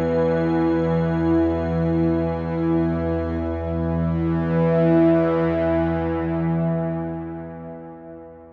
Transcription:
Already playing: synth drone E2 E3, analog synth pad E4 B4 F#5, ambient pad G#5
3.42 synth drone E2 E3, analog synth pad E4
3.58 analog synth pad B4
3.77 analog synth pad E5

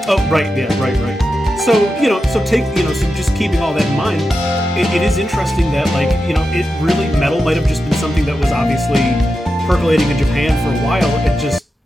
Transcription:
0.06 twelve-string acoustic guitar F3 A3 C4 A4, snare
0.17 fingered electric bass G2, twelve-string acoustic guitar G2 D3 G3 A#3 D4 G4, grand piano G5, kick, closed hi-hat
0.44 closed hi-hat
0.55 twelve-string acoustic guitar G3 A#3 D4 G4
0.68 fingered electric bass G2, grand piano G5, snare, closed hi-hat
0.81 twelve-string acoustic guitar G2 D3 G3 A#3 D4 G4
0.94 twelve-string acoustic guitar G3 A#3 D4 G4, kick, closed hi-hat
1.07 twelve-string acoustic guitar G3 A#3 D4 G4
1.19 fingered electric bass D2, grand piano A#5, kick, closed hi-hat
1.32 twelve-string acoustic guitar G3 A#3 D4 G4
1.44 twelve-string acoustic guitar G3 A#3 D4 G4, grand piano A5, kick, closed hi-hat
1.56 twelve-string acoustic guitar G3 A#3 D4 G4, grand piano G5
1.71 twelve-string acoustic guitar G2 D3 G3 A#3 D4 G4, snare, closed hi-hat
1.96 twelve-string acoustic guitar G3 A#3 D4 G4, grand piano E5, closed hi-hat
2.10 twelve-string acoustic guitar G3 A#3 D4 G4
2.23 fingered electric bass C2, twelve-string acoustic guitar C3 G3 C4 E4 G4, kick, closed hi-hat
2.50 closed hi-hat
2.61 twelve-string acoustic guitar C4 E4 G4
2.76 fingered electric bass C2, snare, closed hi-hat
2.88 twelve-string acoustic guitar C3 G3 C4 E4 G4
3.01 twelve-string acoustic guitar G3 C4 E4 G4, kick, closed hi-hat
3.14 twelve-string acoustic guitar C4 E4 G4
3.27 fingered electric bass G2, kick, closed hi-hat
3.40 twelve-string acoustic guitar C4 E4 G4
3.52 twelve-string acoustic guitar G3 C4 E4 G4, kick, closed hi-hat
3.78 fingered electric bass A2, twelve-string acoustic guitar C3 G3 C4 E4 G4, snare, closed hi-hat
4.05 fingered electric bass G2, twelve-string acoustic guitar G3 C4 E4 G4, closed hi-hat
4.18 twelve-string acoustic guitar C4 E4 G4, snare
4.30 fingered electric bass F2, twelve-string acoustic guitar F2 C3 F3 A3 C4 A4, grand piano F5, kick, crash
4.56 twelve-string acoustic guitar F3 A3 C4 A4, open hi-hat
4.82 twelve-string acoustic guitar F2 C3 F3 A3 C4 A4, grand piano F5, snare, open hi-hat
5.08 twelve-string acoustic guitar F3 A3 C4 A4, kick, open hi-hat
5.21 twelve-string acoustic guitar F3 A3 C4 A4
5.32 fingered electric bass C2, grand piano A5, open hi-hat
5.46 twelve-string acoustic guitar F3 A3 C4 A4, snare
5.59 twelve-string acoustic guitar F3 A3 C4 A4, kick, open hi-hat
5.85 fingered electric bass F2, twelve-string acoustic guitar F2 C3 F3 A3 C4 A4, snare, open hi-hat
6.10 twelve-string acoustic guitar F3 A3 C4 A4, kick, open hi-hat
6.35 fingered electric bass D#2, twelve-string acoustic guitar D#3 A#3 D#4 G4, grand piano G5, kick, open hi-hat
6.62 twelve-string acoustic guitar D#3 A#3 D#4 G4, open hi-hat
6.86 twelve-string acoustic guitar D#3 A#3 D#4 G4, grand piano F5, snare, open hi-hat
7.14 twelve-string acoustic guitar D#3 A#3 D#4 G4, grand piano D#5, kick, open hi-hat
7.27 twelve-string acoustic guitar A#3 D#4 G4
7.39 fingered electric bass A#1, grand piano D#5, open hi-hat
7.52 twelve-string acoustic guitar A#3 D#4 G4, snare
7.65 twelve-string acoustic guitar D#3 A#3 D#4 G4, kick, open hi-hat
7.91 fingered electric bass D#2, twelve-string acoustic guitar D#3 A#3 D#4 G4, snare, open hi-hat
8.17 twelve-string acoustic guitar D#3 A#3 D#4 G4, kick, open hi-hat
8.42 fingered electric bass A#1, twelve-string acoustic guitar A#2 F3 A#3 D4, grand piano F5, kick, open hi-hat
8.46 twelve-string acoustic guitar F4
8.69 twelve-string acoustic guitar F3 A#3 D4 F4, open hi-hat
8.94 twelve-string acoustic guitar A#2 F3 A#3 D4 F4, grand piano F5, snare, open hi-hat
9.20 twelve-string acoustic guitar F3 A#3 D4 F4, kick, open hi-hat
9.34 twelve-string acoustic guitar A#3 D4 F4
9.45 fingered electric bass F2, grand piano A5, open hi-hat
9.59 twelve-string acoustic guitar A#3 D4 F4, snare
9.71 twelve-string acoustic guitar F3 A#3 D4 F4, kick, open hi-hat
9.97 fingered electric bass A#1, twelve-string acoustic guitar A#2 F3 A#3 D4 F4, snare, open hi-hat
10.23 twelve-string acoustic guitar F3 A#3 D4, kick, open hi-hat
10.27 twelve-string acoustic guitar F4
10.49 fingered electric bass A#1, twelve-string acoustic guitar A#2 F3 A#3 D4 F4, grand piano G5, kick, open hi-hat
10.75 twelve-string acoustic guitar F3 A#3 D4 F4, open hi-hat
11.01 twelve-string acoustic guitar A#2 F3 A#3 D4 F4, grand piano F5, snare, open hi-hat
11.26 twelve-string acoustic guitar F3 A#3 D4 F4, grand piano D5, kick, open hi-hat
11.39 twelve-string acoustic guitar A#3 D4 F4, snare
11.52 fingered electric bass F2, grand piano D5, open hi-hat

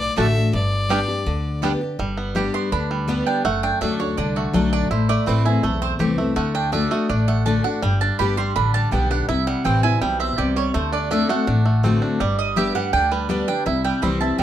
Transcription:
Already playing: upright bass B1, steel-string acoustic guitar A2
0.00 fiddle D5
0.17 upright bass A1, steel-string acoustic guitar D3 A3 D4 F#4, mandolin A3 F#4 D5 A5, five-string banjo A3 D4, fiddle E5
0.37 steel-string acoustic guitar D4
0.53 upright bass G1, steel-string acoustic guitar G2, fiddle D5
0.89 steel-string acoustic guitar G3 B3 D4 G4, five-string banjo G3 B3 D4, mandolin B3 G4 D5 G5
1.08 steel-string acoustic guitar D4 G4
1.26 upright bass D2, steel-string acoustic guitar D3
1.62 steel-string acoustic guitar G3 B3 D4 G4, five-string banjo G3 B3 D4, mandolin B3 G4 D5 G5
1.81 steel-string acoustic guitar D4 G4
1.99 upright bass G1, steel-string acoustic guitar G2, five-string banjo G3
2.17 five-string banjo B3
2.35 steel-string acoustic guitar G3 B3 D4 G4, five-string banjo G4
2.54 five-string banjo B3, mandolin C6
2.72 upright bass D2, steel-string acoustic guitar D3, five-string banjo D4, mandolin B5
2.91 five-string banjo G3
3.08 steel-string acoustic guitar G3 B3 D4 G4, five-string banjo B3
3.26 five-string banjo D4, mandolin G5
3.45 upright bass F#1, steel-string acoustic guitar F#2, five-string banjo A3, mandolin F#5
3.63 five-string banjo D4, mandolin G5
3.81 upright bass D2, steel-string acoustic guitar F#3 A3 D4 F#4, five-string banjo D4, mandolin E5
3.99 five-string banjo D4, steel-string acoustic guitar D4 F#4, mandolin C#5
4.17 upright bass C2, steel-string acoustic guitar D3, five-string banjo D4, mandolin D5
4.36 five-string banjo A3, mandolin F#4
4.53 upright bass B1, steel-string acoustic guitar F#3 A3 D4 F#4, five-string banjo D4, mandolin A4
4.73 five-string banjo D4, mandolin D5
4.91 upright bass A1, steel-string acoustic guitar A2, five-string banjo E4, mandolin C5
5.09 five-string banjo A3, mandolin D5
5.26 upright bass A1, steel-string acoustic guitar E3 A3 C4 E4, five-string banjo C4, mandolin B4
5.45 steel-string acoustic guitar C4 E4, five-string banjo E4, mandolin G#4
5.63 upright bass B1, steel-string acoustic guitar E2, five-string banjo A3, mandolin A4
5.82 five-string banjo C4, mandolin C5
5.99 upright bass C2, steel-string acoustic guitar E3 A3 C4 E4, five-string banjo G4
6.18 five-string banjo A3, steel-string acoustic guitar C4 E4
6.36 upright bass D2, steel-string acoustic guitar D3, five-string banjo A3, mandolin F#5
6.55 five-string banjo D4, mandolin G5
6.72 steel-string acoustic guitar D3 A3 D4 F#4, five-string banjo D4, mandolin E5
6.91 five-string banjo A3, steel-string acoustic guitar D4 F#4, mandolin D#5
7.09 upright bass A1, steel-string acoustic guitar A2, five-string banjo D4, mandolin D5
7.28 five-string banjo A3, mandolin F#5
7.45 steel-string acoustic guitar D3 A3 D4 F#4, five-string banjo D4, mandolin A5
7.64 five-string banjo D4, steel-string acoustic guitar D4 F#4, mandolin F#5
7.82 upright bass G1, steel-string acoustic guitar G2, five-string banjo G3, mandolin G5
8.01 five-string banjo D4, mandolin A5
8.19 upright bass G1, steel-string acoustic guitar G3 B3 D4 G4, five-string banjo G4, mandolin B5
8.37 five-string banjo G3, steel-string acoustic guitar D4 G4, mandolin C6
8.56 upright bass A1, steel-string acoustic guitar D3, five-string banjo D4, mandolin B5
8.74 five-string banjo G3, mandolin A5
8.91 upright bass B1, steel-string acoustic guitar G3 B3 D4 G4, five-string banjo B3, mandolin G5
9.10 five-string banjo D4, steel-string acoustic guitar D4 G4, mandolin F#5
9.29 upright bass C2, steel-string acoustic guitar C3, five-string banjo E4, mandolin E5
9.47 five-string banjo G3, mandolin F#5
9.64 upright bass A1, steel-string acoustic guitar E3 G3 C4 E4, five-string banjo C4, mandolin G5
9.83 steel-string acoustic guitar C4 E4, five-string banjo E4, mandolin G#5
10.01 upright bass B1, steel-string acoustic guitar B2, five-string banjo G3, mandolin G5
10.20 five-string banjo C4, mandolin E5
10.38 upright bass C2, steel-string acoustic guitar C3, five-string banjo G4, mandolin D5
10.56 five-string banjo G3, mandolin C#5
10.74 upright bass D2, steel-string acoustic guitar D3, five-string banjo A3, mandolin C5
10.93 five-string banjo D4, mandolin D5
11.11 steel-string acoustic guitar D3 A3 C4 F#4, five-string banjo D4, mandolin E5
11.29 five-string banjo A3, steel-string acoustic guitar C4 F#4, mandolin F#5
11.47 upright bass A1, steel-string acoustic guitar A2, five-string banjo D4
11.66 five-string banjo A3
11.83 steel-string acoustic guitar D3 A3 C4 F#4, five-string banjo C4
12.02 five-string banjo D4
12.20 upright bass G1, steel-string acoustic guitar G2, five-string banjo G3, mandolin D5
12.39 mandolin D#5
12.56 steel-string acoustic guitar G3 B3 D4 G4, five-string banjo G4, mandolin E5
12.75 five-string banjo G3, steel-string acoustic guitar D4 G4, mandolin F#5
12.93 upright bass D2, steel-string acoustic guitar D3, five-string banjo D4, mandolin G5
13.11 five-string banjo G3, mandolin B4
13.29 steel-string acoustic guitar G3 B3 D4 G4, five-string banjo B3, mandolin D5
13.48 five-string banjo D4, steel-string acoustic guitar D4 G4, mandolin G5
13.66 upright bass C2, steel-string acoustic guitar C3, five-string banjo E4, mandolin E5
13.84 five-string banjo G3, mandolin G5
14.02 upright bass C2, steel-string acoustic guitar E3 G3 C4 E4, five-string banjo C4, mandolin B5
14.20 steel-string acoustic guitar C4 E4, five-string banjo E4, mandolin A5
14.38 upright bass B1, steel-string acoustic guitar G2, mandolin G5

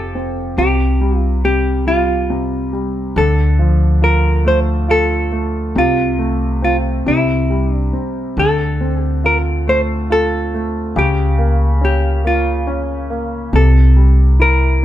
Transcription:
Already playing: upright bass F1, grand piano F3 C4 G4, hollow-body jazz guitar A4
0.15 grand piano C4
0.58 upright bass C2, grand piano C3, hollow-body jazz guitar G4
1.01 grand piano G3
1.17 hollow-body jazz guitar F4
1.45 grand piano C3, hollow-body jazz guitar G4
1.87 grand piano G3, hollow-body jazz guitar F4
2.30 grand piano C3
2.73 grand piano G3
3.16 upright bass D2, grand piano D3, hollow-body jazz guitar A4
3.59 grand piano F3
4.02 grand piano F4, hollow-body jazz guitar A#4
4.45 grand piano A3, hollow-body jazz guitar C5
4.88 grand piano F4, hollow-body jazz guitar A4
5.32 grand piano A3
5.75 upright bass C2, grand piano C3, hollow-body jazz guitar F4
6.19 grand piano A3
6.62 grand piano C4, hollow-body jazz guitar F4
7.06 upright bass C2, grand piano C3, hollow-body jazz guitar E4
7.50 grand piano G3
7.74 hollow-body jazz guitar D4
7.93 grand piano C4
8.37 upright bass D2, grand piano D3, hollow-body jazz guitar A4
8.81 grand piano C4
9.02 hollow-body jazz guitar G4
9.24 grand piano F4, hollow-body jazz guitar A#4
9.67 grand piano A3, hollow-body jazz guitar C5
10.10 grand piano F4, hollow-body jazz guitar A4
10.54 grand piano A3
10.96 upright bass C#2, grand piano C#3, hollow-body jazz guitar G4
11.38 grand piano A#3
11.81 grand piano C#4, hollow-body jazz guitar G4
12.24 grand piano A#3, hollow-body jazz guitar F4
12.67 grand piano C#4
13.10 grand piano A#3
13.53 upright bass C2, grand piano C3, hollow-body jazz guitar A4
13.96 grand piano G3
14.39 grand piano E4, hollow-body jazz guitar A#4

